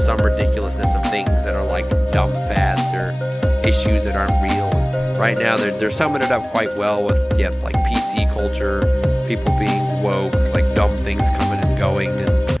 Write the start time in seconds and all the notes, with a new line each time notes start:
Already playing: C2 C3 G3 D#4 C5
0.18 C2 D#4 C5 D#5, kick, closed hi-hat
0.40 C2 C5, kick
0.62 F5, closed hi-hat
0.83 A#1 G5, kick, closed hi-hat, open hi-hat
0.90 closed hi-hat
0.98 closed hi-hat
1.05 G5, snare, clap, closed hi-hat
1.27 C2 D#5, kick, closed hi-hat
1.48 C5 D#5, closed hi-hat
1.70 C5 D5, closed hi-hat
1.91 C2 C5 D#5, kick, closed hi-hat
2.13 C3 C5, kick
2.35 F5, closed hi-hat
2.45 A#1
2.56 C3 G5, kick, closed hi-hat
2.62 closed hi-hat
2.67 closed hi-hat
2.72 closed hi-hat
2.77 G5, snare, clap, closed hi-hat
2.99 D#5, closed hi-hat
3.07 closed hi-hat
3.14 closed hi-hat
3.21 C5, closed hi-hat
3.32 closed hi-hat
3.42 C2 C5, kick, closed hi-hat
3.64 C2 C3 G3 C5 D#5, kick, closed hi-hat
3.85 C2 C5, kick
4.07 F5, closed hi-hat
4.29 C2 G5, kick, closed hi-hat, open hi-hat
4.36 closed hi-hat
4.43 closed hi-hat
4.50 G2 G5, snare, clap, closed hi-hat
4.72 C3 D#5, kick, closed hi-hat
4.93 C5 D#5, closed hi-hat
5.15 C5 D5, closed hi-hat
5.37 C5 D#5, closed hi-hat
5.58 C5, snare, clap
5.80 C5, closed hi-hat
6.01 G5, closed hi-hat
6.09 closed hi-hat
6.16 closed hi-hat
6.23 G5, snare, clap, closed hi-hat
6.44 D#5, closed hi-hat
6.55 snare, closed hi-hat
6.66 C5, closed hi-hat
6.71 closed hi-hat
6.77 closed hi-hat
6.82 closed hi-hat
6.88 C5, closed hi-hat
7.09 C2 C3 G3 D#4 C5, kick, closed hi-hat
7.31 C2 C5, kick
7.53 closed hi-hat
7.74 A#1 G5, kick, closed hi-hat, open hi-hat
7.81 closed hi-hat
7.88 closed hi-hat
7.96 G5, snare, clap, closed hi-hat
8.17 C2 D#5, kick, closed hi-hat
8.39 C5, closed hi-hat
8.60 C5, closed hi-hat
8.82 C2 C5, kick, closed hi-hat
9.03 C3 C5, kick
9.25 closed hi-hat
9.36 A#1
9.47 C3 G5, kick, closed hi-hat
9.52 closed hi-hat
9.57 closed hi-hat
9.63 closed hi-hat
9.68 G5, snare, clap, closed hi-hat
9.90 D#5, closed hi-hat
9.97 closed hi-hat
10.04 closed hi-hat
10.11 C5, closed hi-hat
10.22 closed hi-hat
10.33 C2 C5, kick, closed hi-hat
10.55 C2 C5, kick, closed hi-hat
10.76 C2 C5, kick
10.98 closed hi-hat
11.19 C2 G5, kick, closed hi-hat, open hi-hat
11.27 closed hi-hat
11.34 closed hi-hat
11.41 G2 G5, snare, clap, closed hi-hat
11.62 C3 D#5, kick, closed hi-hat
11.84 C5, closed hi-hat
12.06 C5, closed hi-hat
12.27 C2 C5, kick, closed hi-hat
12.49 C3 C5, kick, snare, clap